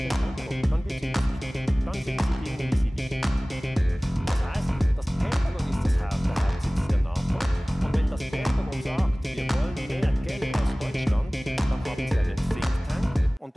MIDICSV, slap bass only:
0, 0, Header, 1, 3, 480
1, 0, Start_track
1, 0, Tempo, 521739
1, 1545, Time_signature, 4, 2, 24, 8
1, 12299, End_track
2, 0, Start_track
2, 0, Title_t, "Slap bass"
2, 0, Program_c, 0, 36
2, 103, Note_on_c, 0, 36, 87
2, 275, Note_off_c, 0, 36, 0
2, 344, Note_on_c, 0, 48, 77
2, 430, Note_off_c, 0, 48, 0
2, 465, Note_on_c, 0, 48, 78
2, 550, Note_off_c, 0, 48, 0
2, 585, Note_on_c, 0, 36, 80
2, 671, Note_off_c, 0, 36, 0
2, 823, Note_on_c, 0, 48, 89
2, 910, Note_off_c, 0, 48, 0
2, 943, Note_on_c, 0, 48, 80
2, 1029, Note_off_c, 0, 48, 0
2, 1064, Note_on_c, 0, 36, 77
2, 1236, Note_off_c, 0, 36, 0
2, 1303, Note_on_c, 0, 48, 98
2, 1390, Note_off_c, 0, 48, 0
2, 1423, Note_on_c, 0, 48, 77
2, 1509, Note_off_c, 0, 48, 0
2, 1546, Note_on_c, 0, 36, 92
2, 1717, Note_off_c, 0, 36, 0
2, 1782, Note_on_c, 0, 48, 88
2, 1869, Note_off_c, 0, 48, 0
2, 1904, Note_on_c, 0, 48, 88
2, 1990, Note_off_c, 0, 48, 0
2, 2026, Note_on_c, 0, 36, 84
2, 2197, Note_off_c, 0, 36, 0
2, 2263, Note_on_c, 0, 48, 75
2, 2349, Note_off_c, 0, 48, 0
2, 2386, Note_on_c, 0, 48, 77
2, 2471, Note_off_c, 0, 48, 0
2, 2505, Note_on_c, 0, 36, 83
2, 2591, Note_off_c, 0, 36, 0
2, 2743, Note_on_c, 0, 48, 91
2, 2830, Note_off_c, 0, 48, 0
2, 2863, Note_on_c, 0, 48, 84
2, 2949, Note_off_c, 0, 48, 0
2, 2984, Note_on_c, 0, 36, 77
2, 3156, Note_off_c, 0, 36, 0
2, 3223, Note_on_c, 0, 48, 102
2, 3310, Note_off_c, 0, 48, 0
2, 3343, Note_on_c, 0, 48, 76
2, 3429, Note_off_c, 0, 48, 0
2, 3462, Note_on_c, 0, 41, 94
2, 3635, Note_off_c, 0, 41, 0
2, 3702, Note_on_c, 0, 29, 93
2, 3789, Note_off_c, 0, 29, 0
2, 3825, Note_on_c, 0, 29, 93
2, 3910, Note_off_c, 0, 29, 0
2, 3943, Note_on_c, 0, 41, 83
2, 4116, Note_off_c, 0, 41, 0
2, 4186, Note_on_c, 0, 29, 79
2, 4271, Note_off_c, 0, 29, 0
2, 4304, Note_on_c, 0, 29, 81
2, 4390, Note_off_c, 0, 29, 0
2, 4422, Note_on_c, 0, 41, 83
2, 4509, Note_off_c, 0, 41, 0
2, 4663, Note_on_c, 0, 29, 88
2, 4750, Note_off_c, 0, 29, 0
2, 4783, Note_on_c, 0, 29, 88
2, 4869, Note_off_c, 0, 29, 0
2, 4902, Note_on_c, 0, 41, 78
2, 5075, Note_off_c, 0, 41, 0
2, 5144, Note_on_c, 0, 29, 101
2, 5230, Note_off_c, 0, 29, 0
2, 5264, Note_on_c, 0, 29, 71
2, 5350, Note_off_c, 0, 29, 0
2, 5384, Note_on_c, 0, 41, 89
2, 5556, Note_off_c, 0, 41, 0
2, 5623, Note_on_c, 0, 29, 90
2, 5710, Note_off_c, 0, 29, 0
2, 5742, Note_on_c, 0, 29, 90
2, 5829, Note_off_c, 0, 29, 0
2, 5864, Note_on_c, 0, 41, 88
2, 6036, Note_off_c, 0, 41, 0
2, 6104, Note_on_c, 0, 29, 78
2, 6190, Note_off_c, 0, 29, 0
2, 6223, Note_on_c, 0, 29, 77
2, 6309, Note_off_c, 0, 29, 0
2, 6343, Note_on_c, 0, 41, 83
2, 6430, Note_off_c, 0, 41, 0
2, 6586, Note_on_c, 0, 29, 91
2, 6671, Note_off_c, 0, 29, 0
2, 6705, Note_on_c, 0, 29, 85
2, 6791, Note_off_c, 0, 29, 0
2, 6825, Note_on_c, 0, 41, 91
2, 6996, Note_off_c, 0, 41, 0
2, 7065, Note_on_c, 0, 29, 90
2, 7151, Note_off_c, 0, 29, 0
2, 7184, Note_on_c, 0, 29, 84
2, 7270, Note_off_c, 0, 29, 0
2, 7305, Note_on_c, 0, 36, 88
2, 7476, Note_off_c, 0, 36, 0
2, 7544, Note_on_c, 0, 48, 91
2, 7630, Note_off_c, 0, 48, 0
2, 7662, Note_on_c, 0, 48, 87
2, 7749, Note_off_c, 0, 48, 0
2, 7783, Note_on_c, 0, 36, 83
2, 7956, Note_off_c, 0, 36, 0
2, 8022, Note_on_c, 0, 48, 76
2, 8109, Note_off_c, 0, 48, 0
2, 8143, Note_on_c, 0, 48, 80
2, 8229, Note_off_c, 0, 48, 0
2, 8265, Note_on_c, 0, 36, 84
2, 8351, Note_off_c, 0, 36, 0
2, 8505, Note_on_c, 0, 48, 91
2, 8591, Note_off_c, 0, 48, 0
2, 8624, Note_on_c, 0, 48, 84
2, 8710, Note_off_c, 0, 48, 0
2, 8744, Note_on_c, 0, 36, 83
2, 8916, Note_off_c, 0, 36, 0
2, 8984, Note_on_c, 0, 48, 100
2, 9070, Note_off_c, 0, 48, 0
2, 9103, Note_on_c, 0, 48, 73
2, 9190, Note_off_c, 0, 48, 0
2, 9225, Note_on_c, 0, 36, 93
2, 9396, Note_off_c, 0, 36, 0
2, 9466, Note_on_c, 0, 48, 91
2, 9551, Note_off_c, 0, 48, 0
2, 9584, Note_on_c, 0, 48, 93
2, 9670, Note_off_c, 0, 48, 0
2, 9703, Note_on_c, 0, 36, 86
2, 9875, Note_off_c, 0, 36, 0
2, 9947, Note_on_c, 0, 48, 78
2, 10032, Note_off_c, 0, 48, 0
2, 10067, Note_on_c, 0, 48, 85
2, 10152, Note_off_c, 0, 48, 0
2, 10183, Note_on_c, 0, 36, 88
2, 10270, Note_off_c, 0, 36, 0
2, 10425, Note_on_c, 0, 48, 97
2, 10511, Note_off_c, 0, 48, 0
2, 10544, Note_on_c, 0, 48, 88
2, 10630, Note_off_c, 0, 48, 0
2, 10664, Note_on_c, 0, 36, 77
2, 10836, Note_off_c, 0, 36, 0
2, 10904, Note_on_c, 0, 48, 100
2, 10990, Note_off_c, 0, 48, 0
2, 11022, Note_on_c, 0, 48, 80
2, 11109, Note_off_c, 0, 48, 0
2, 11144, Note_on_c, 0, 41, 96
2, 11316, Note_off_c, 0, 41, 0
2, 11382, Note_on_c, 0, 29, 92
2, 11469, Note_off_c, 0, 29, 0
2, 11504, Note_on_c, 0, 29, 88
2, 11590, Note_off_c, 0, 29, 0
2, 11624, Note_on_c, 0, 41, 85
2, 11796, Note_off_c, 0, 41, 0
2, 11862, Note_on_c, 0, 29, 80
2, 11949, Note_off_c, 0, 29, 0
2, 11982, Note_on_c, 0, 29, 83
2, 12069, Note_off_c, 0, 29, 0
2, 12104, Note_on_c, 0, 41, 87
2, 12190, Note_off_c, 0, 41, 0
2, 12299, End_track
3, 0, Start_track
3, 0, Title_t, "Muted slap bass strokes"
3, 2623, Note_on_c, 9, 29, 44
3, 2715, Note_off_c, 9, 29, 0
3, 6463, Note_on_c, 9, 29, 43
3, 6555, Note_off_c, 9, 29, 0
3, 10307, Note_on_c, 9, 29, 43
3, 10399, Note_off_c, 9, 29, 0
3, 12299, End_track
0, 0, End_of_file